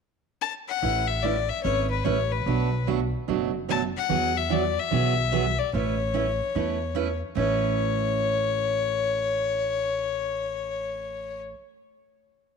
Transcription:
0.41 0.53 A5 loud
0.69 1.09 F#5 medium
0.82 1.48 A1 medium
0.82 1.04 A3 medium
0.82 1.04 C#4 medium
0.82 1.04 E4 medium
0.82 1.05 B4 medium
1.07 1.24 E5 medium
1.22 1.35 A3 medium
1.22 1.35 C#4 medium
1.22 1.36 E4 medium
1.22 1.36 B4 medium
1.22 1.51 D5 medium
1.49 1.63 E5 medium
1.63 1.99 G#1 medium
1.63 1.86 A3 medium
1.63 1.86 C#4 medium
1.63 1.86 E4 medium
1.63 1.87 B4 medium
1.63 1.88 C#5 medium
1.91 2.06 B4 medium
2.05 2.40 A1 medium
2.05 2.17 A3 medium
2.05 2.17 C#4 medium
2.05 2.17 E4 medium
2.05 2.17 B4 medium
2.05 2.33 C#5 medium
2.32 2.87 B4 medium
2.46 3.12 B1 medium
2.46 2.68 B2 soft
2.46 2.69 F#3 medium
2.46 2.69 A3 medium
2.46 2.69 D4 medium
2.46 2.69 F#4 medium
2.87 2.99 B2 medium
2.87 2.99 F#3 medium
2.87 2.99 A3 medium
2.87 2.99 D4 medium
2.87 2.99 F#4 medium
3.28 3.94 F#1 medium
3.28 3.50 B2 medium
3.28 3.50 F#3 medium
3.28 3.50 A3 medium
3.28 3.50 D4 medium
3.28 3.50 F#4 medium
3.69 3.80 B2 medium
3.69 3.80 F#3 medium
3.69 3.81 A3 medium
3.69 3.81 D4 medium
3.69 3.81 F#4 medium
3.69 3.82 A5 loud
3.97 4.39 F#5 loud
4.09 4.75 E2 medium
4.09 4.31 E3 medium
4.09 4.31 F#3 medium
4.09 4.31 B3 soft
4.09 4.32 F#4 medium
4.09 4.32 G#4 medium
4.37 4.54 E5 medium
4.50 4.62 E3 medium
4.50 4.62 F#3 medium
4.50 4.62 B3 medium
4.50 4.62 F#4 medium
4.50 4.62 G#4 medium
4.50 4.81 D5 medium
4.79 5.60 E5 medium
4.91 5.57 B1 medium
4.91 5.13 E3 medium
4.91 5.13 F#3 medium
4.91 5.14 B3 medium
4.91 5.13 F#4 medium
4.91 5.14 G#4 medium
5.32 5.44 E3 medium
5.32 5.44 F#3 medium
5.32 5.44 B3 medium
5.32 5.44 F#4 medium
5.32 5.44 G#4 medium
5.58 5.73 D5 medium
5.73 6.39 A1 medium
5.73 5.95 A3 medium
5.73 5.95 C#4 medium
5.73 5.95 E4 medium
5.73 5.96 B4 medium
5.73 7.19 C#5 medium
6.14 6.25 A3 medium
6.14 6.26 C#4 medium
6.14 6.26 E4 medium
6.14 6.26 B4 medium
6.55 7.21 E2 medium
6.55 6.77 A3 medium
6.55 6.77 C#4 medium
6.55 6.77 E4 medium
6.55 6.77 B4 medium
6.95 7.07 A3 medium
6.95 7.07 C#4 medium
6.95 7.07 E4 medium
6.95 7.07 B4 medium
7.35 11.52 A1 medium
7.35 11.55 A3 medium
7.35 11.56 C#4 medium
7.35 11.58 E4 medium
7.35 11.58 B4 medium
7.35 11.41 C#5 medium

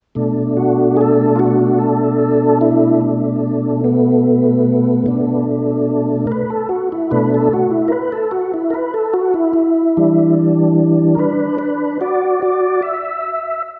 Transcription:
0.15 5.03 B2 medium
0.15 5.03 A3 soft
0.15 3.00 D4 medium
0.57 0.97 F#4 medium
0.97 1.01 G#4 medium
1.01 1.39 A4 medium
1.36 1.40 F4 medium
1.36 1.79 F#4 medium
1.78 2.59 A4 medium
2.61 3.01 E4 medium
3.01 3.81 D4 medium
3.84 5.44 B3 medium
5.06 6.25 B2 soft
5.06 6.26 A3 soft
5.06 6.27 D4 medium
6.27 6.32 A#4 medium
6.32 6.50 B4 medium
6.50 6.70 A4 medium
6.69 6.89 F#4 medium
6.92 7.11 E4 medium
7.11 7.49 B2 soft
7.11 7.49 A3 soft
7.11 7.48 D4 medium
7.11 7.31 B4 medium
7.34 7.53 A4 medium
7.53 7.72 F#4 medium
7.71 7.91 E4 medium
7.88 7.93 A#4 medium
7.88 8.12 B4 medium
8.12 8.32 A4 medium
8.31 8.52 F#4 medium
8.54 8.73 E4 medium
8.70 8.75 A#4 medium
8.70 8.94 B4 medium
8.94 9.14 A4 medium
9.14 9.34 F#4 medium
9.34 9.52 E4 medium
9.53 10.35 E4 medium
9.97 11.16 E3 soft
9.97 11.16 G3 soft
9.97 11.16 D4 medium
11.15 11.57 D4 medium
11.15 11.20 A#4 medium
11.19 11.57 B4 medium
11.58 11.98 D4 medium
11.58 12.00 B4 medium
12.01 12.40 F#4 medium
12.01 12.41 D5 medium
12.42 12.81 F#4 medium
12.42 12.82 D5 medium
12.82 13.62 E5 medium

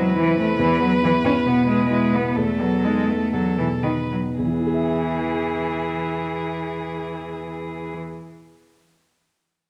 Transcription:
0.00 0.59 E2 soft
0.00 0.62 E3 soft
0.00 0.18 F#3 medium
0.00 0.37 C4 soft
0.00 0.16 E4 soft
0.00 2.37 B4 medium
0.16 0.39 E3 medium
0.16 0.50 E4 soft
0.37 0.60 A3 medium
0.37 0.59 C4 soft
0.59 1.43 E2 soft
0.59 0.81 E3 medium
0.80 0.90 F#3 medium
0.80 1.15 B3 soft
1.02 1.12 E3 medium
1.02 1.37 E4 soft
1.25 1.60 B3 soft
1.25 1.33 C#4 medium
1.46 1.82 B2 soft
1.46 1.67 B3 medium
1.68 1.89 G#3 medium
1.68 2.04 B3 soft
1.90 2.16 G#3 medium
1.90 2.27 E4 soft
2.13 2.36 B3 soft
2.13 2.37 B3 medium
2.35 3.31 E2 soft
2.35 2.62 A3 medium
2.35 3.33 A4 soft
2.61 2.86 F#3 medium
2.61 2.99 B3 soft
2.84 3.10 G#3 medium
2.84 3.24 D#4 soft
3.08 3.35 A3 medium
3.08 3.48 B3 soft
3.33 4.36 E2 soft
3.33 3.58 F#3 medium
3.33 3.85 A4 soft
3.58 4.01 B2 soft
3.58 3.66 E3 soft
3.83 3.91 D#3 soft
3.83 4.28 D#4 soft
3.83 4.13 B4 soft
4.12 4.20 F#3 soft
4.12 4.39 B3 soft
4.38 7.96 E2 soft
4.38 7.97 E3 soft
4.38 7.95 G#4 soft
4.46 8.03 E3 soft
4.53 8.10 B3 soft
4.59 8.16 E4 soft
4.67 8.24 G#4 soft
4.74 8.31 E5 soft

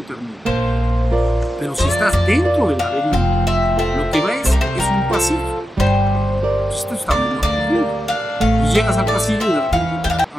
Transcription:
0.45 1.40 A#1 medium
0.45 1.75 F3 medium
0.45 1.10 A#3 medium
0.45 1.83 C5 medium
1.11 1.65 F4 soft
1.11 1.65 A#4 soft
1.11 1.66 D5 medium
1.78 1.91 F2 medium
1.78 2.44 F3 medium
1.78 2.11 A#3 medium
1.78 2.12 D5 medium
2.13 2.82 F2 medium
2.13 2.75 A#3 medium
2.13 2.79 D5 medium
2.44 2.98 F4 soft
2.44 2.98 A#4 soft
2.44 2.99 D5 medium
2.79 3.10 D4 medium
2.79 3.12 F5 medium
3.11 4.05 F1 loud
3.11 3.76 F3 medium
3.11 3.43 C4 medium
3.11 3.46 F5 medium
3.47 3.77 C4 medium
3.47 3.77 E5 medium
3.77 4.10 C4 medium
3.77 4.31 F4 soft
3.77 4.31 A4 soft
3.77 4.31 C5 medium
3.77 4.13 E5 medium
4.13 4.43 A#3 medium
4.13 4.43 D5 medium
4.44 4.57 C2 medium
4.44 5.09 C3 medium
4.44 4.53 A3 medium
4.44 4.52 C5 medium
4.51 4.59 G3 medium
4.51 4.59 A#4 medium
4.61 4.78 A3 medium
4.61 4.78 C5 medium
4.78 5.47 C2 medium
4.78 5.09 G3 medium
4.78 5.10 A#4 medium
5.10 5.58 F3 medium
5.10 5.63 F4 soft
5.10 5.63 A4 soft
5.10 5.58 A4 medium
5.10 5.64 C5 medium
5.77 6.70 G1 medium
5.77 6.41 G3 medium
5.77 7.06 G3 medium
5.77 7.14 C5 medium
6.43 6.96 G4 soft
6.43 6.96 A#4 soft
6.43 6.96 D5 medium
7.09 7.21 D2 medium
7.09 7.74 D3 medium
7.09 7.40 A#3 medium
7.09 7.42 D5 medium
7.42 8.11 D2 medium
7.42 8.05 A#3 medium
7.42 8.08 D5 loud
7.75 8.27 G4 soft
7.75 8.28 A#4 soft
7.75 8.28 D5 medium
8.08 8.39 D4 medium
8.08 8.40 F5 medium
8.40 9.33 A1 medium
8.40 9.04 A3 medium
8.40 8.72 C#4 medium
8.40 8.71 F5 loud
8.75 9.05 C4 medium
8.75 9.05 E5 medium
9.06 9.37 A3 medium
9.06 9.58 E4 soft
9.06 9.59 A4 soft
9.06 9.38 D5 medium
9.06 9.59 E5 soft
9.40 9.70 C4 medium
9.40 9.72 E5 medium
9.71 9.83 E2 medium
9.71 10.24 E3 medium
9.71 10.03 C#4 medium
9.71 10.03 F5 medium
10.04 10.24 E2 medium
10.04 10.11 E4 medium
10.04 10.09 G5 loud
10.10 10.18 D4 medium
10.10 10.18 F5 medium
10.19 10.24 E4 medium
10.19 10.24 G5 loud

